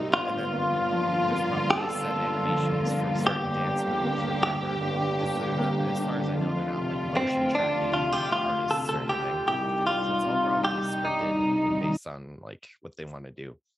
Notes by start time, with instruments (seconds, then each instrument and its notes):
Already playing: upright piano C2 C3 G3 D#4
0.13 upright piano G1 G2, string section G2 D3 A#3 F4, clean electric guitar F4
0.33 upright piano D3
0.53 upright piano A#3
0.72 upright piano D3
0.92 upright piano F3
1.11 upright piano D3
1.31 upright piano A#3
1.51 upright piano D3
1.70 upright piano G1 G2, clean electric guitar A4
1.89 upright piano D3
2.08 upright piano A#3
2.28 upright piano D3
2.47 upright piano F3
2.67 upright piano D3
2.85 upright piano A#3
3.05 upright piano D3
3.24 upright piano G1 G2, string section G4, clean electric guitar G4
3.45 upright piano D3
3.64 upright piano D4
3.84 upright piano D3
4.04 upright piano A#3
4.23 upright piano D3
4.42 upright piano D4, clean electric guitar G4
4.61 upright piano D3
4.81 upright piano G1 G2
5.01 upright piano D3
5.20 upright piano D4
5.39 upright piano D3
5.59 upright piano A#3
5.79 upright piano D3
5.98 upright piano D4
6.17 upright piano D3
6.37 string section F2 D3 A3 F4, upright piano F2
6.76 upright piano C3
7.14 upright piano A3, clean electric guitar C4
7.55 clean electric guitar D4
7.92 upright piano C3, clean electric guitar F4
8.12 clean electric guitar G4
8.31 upright piano A3, clean electric guitar F4
8.70 upright piano C3, clean electric guitar A4
8.89 clean electric guitar A4
9.09 clean electric guitar G4
9.48 string section C2 C3 G3 D#4, upright piano C2, clean electric guitar G4
9.87 upright piano G2, clean electric guitar F4
10.26 upright piano C3
10.65 clean electric guitar G4
11.04 upright piano G2, clean electric guitar D#4
11.43 upright piano C3
11.81 upright piano D#3